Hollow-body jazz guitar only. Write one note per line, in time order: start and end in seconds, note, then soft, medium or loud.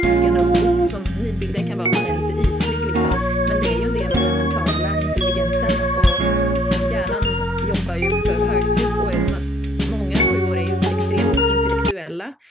0.03 1.48 G#3 medium
0.03 1.48 C#4 medium
0.03 1.48 F4 medium
2.94 3.09 D#3 medium
2.94 3.10 A#3 medium
2.94 3.10 C#4 medium
2.94 3.10 F#4 medium
4.14 4.46 D#3 soft
4.14 4.46 A#3 medium
4.14 4.46 C#4 medium
4.14 4.46 F#4 medium
6.20 6.52 F3 medium
6.20 6.52 G#3 medium
6.20 6.52 C#4 medium
9.12 9.26 F3 medium
9.12 9.27 G#3 medium
9.12 9.27 C#4 medium
10.15 10.29 E3 soft
10.15 10.29 A#3 medium
10.15 10.30 C#4 medium
11.17 11.32 E3 medium
11.17 11.32 A#3 medium
11.17 11.33 C#4 medium